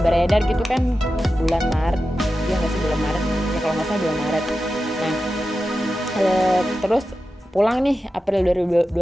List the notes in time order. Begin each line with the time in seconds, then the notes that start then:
Already playing: E1 G#3 B3 E4 B4 E5
0.29 E1 G#3 B3 E4 B4 F#5, kick
0.41 E1 G#3 B3 E4 B4 F#5
0.65 finger snap
0.77 kick
1.01 E1 G#3 B3 E4 B4 E5
1.25 E1 G#3 B3 E4 F#5, kick
1.48 finger snap
1.60 E1 G#3 B3 E4 B4 F#5
1.72 kick
2.20 G#1 G#3 B3 D#4 B4 D#5, snare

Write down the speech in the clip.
beredar gitu kan bulan Maret ya nggak sih bulan Maret ya kalau nggak salah bulan Maret nah e, terus pulang nih April 2020